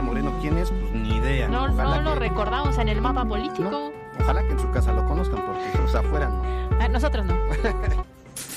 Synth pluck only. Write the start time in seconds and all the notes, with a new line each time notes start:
Already playing: E3 F#3 C#4
0.13 A3
0.33 E3
0.52 E3
0.71 F#3
1.10 C#3
1.29 C#3
1.49 C#4
1.68 A3
1.87 C#3
2.07 C#3
2.26 E3
2.65 C#3
2.84 C#3
3.03 C#4
3.23 A3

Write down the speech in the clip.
Moreno, ¿quién es? Pues ni idea. No, no lo recordamos en el mapa político. ojalá que en su casa lo conozcan, porque afuera no. Ah, nosotros no.